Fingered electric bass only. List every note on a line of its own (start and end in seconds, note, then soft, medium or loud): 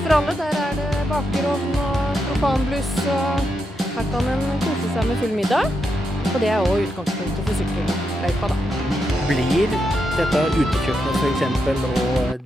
0.10 0.30 G2 medium
0.72 0.91 G1 medium
0.92 1.31 G1 medium
1.33 1.71 F2 medium
1.74 1.93 F1 medium
1.94 2.14 G1 medium
2.14 2.34 C2 medium
2.35 2.54 D2 medium
2.56 2.94 G1 medium
2.96 3.35 F2 medium
3.38 3.57 G2 medium
3.99 4.18 G1 medium
4.20 4.58 G1 medium
4.60 4.98 F2 medium
5.02 5.21 G2 medium
5.62 5.82 G1 medium
5.84 6.22 G1 medium
6.24 6.62 F2 medium
6.65 6.84 G2 medium
7.26 7.45 G1 medium
7.47 7.85 G1 medium
7.87 8.25 F2 medium
8.28 8.47 F1 medium
8.49 8.68 G1 medium
8.69 8.88 C2 medium
8.89 9.08 D2 medium
9.10 9.29 F1 medium
9.31 9.50 F1 medium
9.51 9.70 F1 medium
9.71 9.90 C2 medium
9.91 10.10 F1 medium
10.12 10.31 F1 medium
10.32 10.70 D2 medium
10.73 10.92 C2 medium
10.93 11.12 C2 medium
11.13 11.33 C2 medium
11.34 11.53 G2 medium
11.55 11.74 C2 medium
11.76 11.95 C2 medium
11.95 12.34 C2 medium